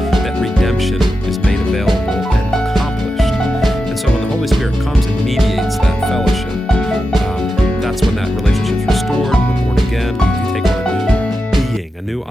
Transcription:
Already playing: C#2 F#3 A3 C#4 F#4
0.05 F5
0.12 F#3 A3 C#4 F#4 A4 F#5, kick, snare, hi-hat pedal
0.34 F#3 A3 C#4 F#4, snare
0.46 snare
0.56 F#1 F#2 C#3 F#3 A3 C#4 F#4 C#5, kick, snare
0.77 F#3 A3 C#4 F#4, snare
0.99 F#3 A3 C#4 F#4, kick, snare, hi-hat pedal
1.21 F#3 A3 C#4 F#4, snare
1.43 C#2 F#2 C#3 F#3 A3 C#4 F#4, kick, snare
1.55 snare
1.64 F#3 A3 C#4 F#4, snare
1.86 F#3 A3 C#4 F#4 A4 E5, kick, snare, hi-hat pedal
2.08 F#3 A3 C#4 F#4 A4 F#5, snare
2.21 snare
2.25 B5
2.30 A1 A2 E3 A3 C#4 A4 C#5 A5, kick, snare
2.52 A3 C#4 A4 F#5, snare
2.75 E3 A3 C#4 A4, kick, snare, hi-hat pedal
2.97 A3 C#4 A4, snare
3.19 E1 A2 E3 A3 C#4 A4 E5, kick, snare
3.31 snare
3.40 C#4 A4 F#5, snare
3.44 A3
3.55 F#5
3.62 E3 A3 C#4 A4 E5, kick, snare, hi-hat pedal
3.66 A4
3.84 A3 C#4 A4, snare
3.96 snare
4.05 A1 A2 E3 A3 C#4 E4 C#5, kick, snare
4.09 A4
4.29 A3 C#4 A4, snare
4.51 B1 E3 A3 C#4 A4, kick, snare, hi-hat pedal
4.73 A3 C#4 A4, snare
4.95 A1 A2 E3 A3 C#4 A4, kick, snare
5.06 snare
5.17 A3 C#4 A4, snare
5.37 G#1 E3 A3 C#4 A4 E5, kick, snare, hi-hat pedal
5.42 A4
5.58 A4 F#5, snare
5.62 A3 C#4
5.72 snare
5.80 F#1 F#2 C#3 F#3 C#5 A5, kick, snare
5.85 A3 C#4 F#4
6.03 C#4 F#4 A4 F#5, snare
6.07 F#3 A3
6.26 F#3 A3 C#4 F#4, kick, snare, hi-hat pedal
6.48 F#3 A3 C#4 F#4, snare
6.69 C#2 F#2 C#3 F#3 A3 C#4 F#4 A4 F#5, kick, snare
6.82 snare
6.91 C#4 F#4 G#4 E5, snare
6.95 F#3 A3
7.13 F#3 A3 C#4 A4 F#5, kick, snare, hi-hat pedal
7.17 F#4
7.36 F#3 A3 C#4 F#4, snare
7.48 snare
7.57 F#1 F#2 C#3 F#3 A3 C#4 F#4 C#5, kick, snare
7.79 F#3 A3 C#4 F#4, snare
7.92 snare
8.01 F#1 F#3 A3 C#4 F#4, kick, snare, hi-hat pedal
8.23 F#3 A3 C#4 F#4, snare
8.45 G#1 F#2 C#3 F#3 A3 C#4 F#4, kick, snare
8.57 snare
8.67 F#3 A3 C#4 F#4, snare
8.88 A1 F#3 A3 C#4 F#4 A4 F#5, kick, snare, hi-hat pedal
9.10 C#4 F#4 C#5 A5, snare
9.14 F#3 A3
9.23 snare
9.32 B1 B2 F#3 B3 C#4 F#4 F#5 B5, kick, snare
9.56 B3 C#4 F#4, snare
9.77 F#3 B3 C#4 F#4, kick, snare, hi-hat pedal
9.99 B3 C#4 F#4, snare
10.20 F#2 B2 F#3 B3 C#4 F#4 F#5 C#6, kick, snare
10.33 snare
10.43 B3 C#4 F#4, snare
10.64 F#3 B3 C#4 F#4 B4 E5, kick, snare, hi-hat pedal
10.86 C#4 F#4 A4 F#5, snare
10.90 B3
10.98 snare
11.07 A1 A2 E3 A3 C#4 A4 E5, kick, snare
11.31 A3 C#4 A4, snare
11.52 E3 A3 C#4 A4, kick, snare, hi-hat pedal

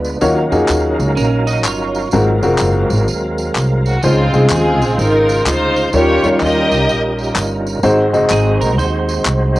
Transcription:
Already playing: D2 G#3 B3 D4 F4 B4
0.04 tambourine
0.21 D#2 D#3 F#3 A#3 C#4 D#4 F4 F#4 A#4 C#5 F5, tambourine
0.52 F2 A#3 D#4 F4 F#4 G#4, tambourine
0.68 D#2, clap, tambourine
0.99 C#2, tambourine
1.17 A#1 C#4 A#4, tambourine
1.47 F#4 D#5, tambourine
1.64 G1 F4 C#5, clap, tambourine
1.95 tambourine
2.11 G#1 G#2 F#3 G#3 C4 F4 F#4 A#4 F5, tambourine
2.43 F1 G#3 C4 F4 F#4 A#4, tambourine
2.58 F#1, clap, tambourine
2.90 G#1, tambourine
3.08 D#2, tambourine
3.38 tambourine
3.55 C2, clap, tambourine
3.86 F#4, tambourine
4.03 C#2 C#3 G#3 C4 C#4 D#4 F4 A#4 C5, tambourine
4.09 C5
4.33 C2 G#3 C4 D#4 F4 G#4, tambourine
4.49 D#2 C4 F4 G#4, clap, tambourine
4.81 A#1, tambourine
4.98 G#1 D#4 F4 A#4, tambourine
5.29 tambourine
5.46 D2 D#4 F4 C5, clap, tambourine
5.76 tambourine
5.93 D#2 D#3 G3 C#4 D#4 F4 G4 A4 A#4 C#5, tambourine
6.00 A#4
6.23 F2 G3 C#4 D#4 F4 A#4, tambourine
6.40 D#2 G4 A#4 D#5, clap, tambourine
6.71 C2, tambourine
6.88 A#1, tambourine
7.18 tambourine
7.35 G1, clap, tambourine
7.67 tambourine
7.83 G#1 G#2 G#3 C4 D#4 F#4 C5, tambourine
8.13 F#1 G#3 C4 D#4 F#4 D#5, tambourine
8.30 G#1 C4 G#4, clap, tambourine
8.61 A#1 A#4, tambourine
8.78 D#2 D#4 C5, tambourine
9.09 tambourine
9.25 C2, clap, tambourine
9.56 tambourine

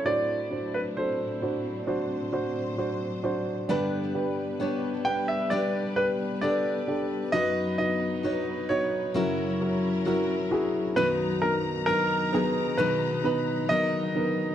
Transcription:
Already playing: E4
0.05 A2 F#3 A3 C4 D4 F#4 C5 D5
0.50 D4 F#4 C5
0.74 B4
0.97 D4 F#4 A4 C5
1.42 D4 F#4 C5
1.87 D4 F#4 C5
2.32 D4 F#4 C5
2.78 D4 F#4 C5
3.23 D4 F#4 C5
3.69 G2 D3 G3 B3 D4 G4 B4
4.14 D4 G4 B4
4.59 B3 D4 G4 B4 C#5
5.05 D4 G4 B4 G5
5.28 E5
5.50 G3 B3 D4 G4 B4 D5
5.96 D4 G4 B4
6.41 B3 D4 G4 A4 B4 D5
6.87 D4 G4 A4
7.32 F#2 F#3 B3 D#4 F#4 B4 D#5
7.78 D#4 F#4 B4 D#5
8.23 F#3 B3 D#4 F#4 B4 C#5
8.69 B3 D#4 F#4 B4 C#5
9.14 F#2 C#3 F#3 C#4 E4 F#4 A#4
9.60 E4 F#4 A#4
10.05 F#3 C#4 E4 F#4 A#4
10.51 E4 F#4 G#4
10.96 B1 F#2 B2 D#3 F#3 B3 D#4 B4 A#5
11.42 B3 D#4 A#4
11.86 F#3 B3 D#4 A#4
11.90 A#4
12.33 F#3 B3 D#4 G#4 A#4
12.78 B2 D#3 F#3 B3 D#4 B4
13.24 B3 D#4 B4
13.69 F#3 B3 D#4 A#4 D#5
14.14 B3 D#4 A#4

